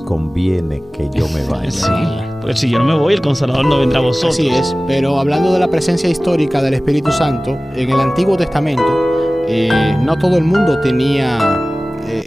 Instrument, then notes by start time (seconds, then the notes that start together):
grand piano
Already playing: F#2 C#3 A#3 F#5 C#6 F#6
0.46 G#4
0.92 D#4
1.40 A#3
1.83 A2 E5 E6
2.73 E3 C#5 C#6
3.63 E4 G#4 B4 B5
4.49 F2 A4 A5
5.33 A3 G4 G5
6.20 F4 G4
7.05 C#2 E5 E6
7.91 B3 C#5 C#6
8.77 E4 G#4 B4 B5
9.70 D2 G5 G6
10.54 A3 F5 F6
11.40 D4 E4 E5 E6